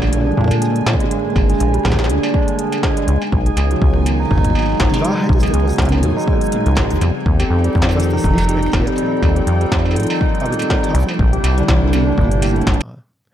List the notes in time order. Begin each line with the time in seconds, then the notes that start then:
Already playing: A#1 G3 G#3 A#3 D4 G#4 G#5
0.02 D3, struck metal
0.13 closed hi-hat
0.26 D4
0.37 A#2 D4, kick
0.41 kick
0.44 kick
0.48 kick, closed hi-hat, struck metal
0.62 G#4, closed hi-hat
0.76 closed hi-hat
0.86 A#2 G#3, snare, struck metal
0.93 kick
1.00 G#3, closed hi-hat
1.11 G#3, closed hi-hat
1.36 G#1, kick, struck metal
1.49 G#4, closed hi-hat
1.60 A#1 G#4, closed hi-hat
1.74 G3, closed hi-hat
1.85 A#1, kick, snare, struck metal
1.88 kick, struck metal
1.90 kick, snare
1.93 kick, struck metal
1.96 D3, kick, snare, struck metal
2.04 snare
2.09 D2, closed hi-hat
2.23 D4, struck metal
2.34 D4, kick
2.48 closed hi-hat
2.59 G#4, closed hi-hat
2.72 closed hi-hat, struck metal
2.83 G#3, kick, snare
2.97 G#3, closed hi-hat
3.08 C#2 C#3 G#3 B3 D#4, closed hi-hat
3.22 struck metal
3.32 B1, kick
3.46 G#4, closed hi-hat
3.57 C#2 G#4, closed hi-hat, struck metal
3.71 F#3, closed hi-hat
3.82 C#2, kick
3.95 D#3
4.06 closed hi-hat, struck metal
4.20 D#4
4.31 G#1 D#4, kick
4.38 kick
4.44 kick, closed hi-hat
4.50 kick
4.55 G#4, struck metal
4.59 struck metal
4.62 struck metal
4.66 struck metal
4.69 struck metal
4.72 struck metal
4.74 struck metal
4.77 G#1 G#3, kick, snare, struck metal
4.94 G#3, closed hi-hat, struck metal
5.04 G#3, closed hi-hat
5.29 B1, kick
5.43 G#4, closed hi-hat, struck metal
5.54 C#2 G#4, closed hi-hat
5.67 F#3, closed hi-hat
5.70 closed hi-hat
5.73 closed hi-hat
5.76 C#2, kick, snare, closed hi-hat
5.78 closed hi-hat
5.82 closed hi-hat
5.85 closed hi-hat
5.89 D#3, closed hi-hat, struck metal
6.03 E2, closed hi-hat
6.16 D#4
6.27 G#3, kick
6.41 closed hi-hat
6.52 G#3, closed hi-hat
6.66 C#2 D#3, closed hi-hat
6.77 G#1 G#3, kick, snare, struck metal
6.90 E2 D#4, closed hi-hat
7.01 F2 F3 G3 C4 D#4 G4 A4 G5, closed hi-hat, struck metal
7.26 D#2, kick
7.40 G4, closed hi-hat, struck metal
7.50 F2 G4
7.64 G3, closed hi-hat
7.75 F2, kick
7.82 snare
7.89 D#3, struck metal
8.00 closed hi-hat
8.13 D#4
8.24 F1 D#4, kick
8.38 closed hi-hat, struck metal
8.49 G4, closed hi-hat
8.63 closed hi-hat
8.73 F1 G3, kick, snare, struck metal
8.87 G3, closed hi-hat
8.98 G3 F4, closed hi-hat
9.22 D#2, kick, struck metal
9.36 G4, closed hi-hat
9.47 F2 G4, closed hi-hat
9.61 G3, closed hi-hat
9.72 F2, kick, snare, struck metal
9.79 struck metal
9.85 D#3, struck metal
9.91 struck metal
9.96 A2, closed hi-hat
10.00 closed hi-hat
10.03 closed hi-hat
10.07 D#4, closed hi-hat, struck metal
10.21 D#4, kick
10.35 closed hi-hat
10.40 closed hi-hat
10.46 G4, closed hi-hat
10.52 closed hi-hat
10.59 closed hi-hat, struck metal
10.62 closed hi-hat
10.70 G3, kick, snare
10.84 G3, closed hi-hat
10.95 C2 C3 G3 A#3 D4 E4, closed hi-hat
11.09 struck metal
11.19 A#1, kick
11.33 G4, closed hi-hat
11.44 C2 G4, closed hi-hat, struck metal
11.58 G3, closed hi-hat
11.68 C2, kick, snare
11.82 D3
11.93 closed hi-hat, struck metal
12.07 D4
12.18 G1 D4, kick
12.31 closed hi-hat
12.42 G4, closed hi-hat, struck metal
12.56 closed hi-hat
12.61 closed hi-hat
12.67 G1 G3, kick, snare, closed hi-hat
12.74 closed hi-hat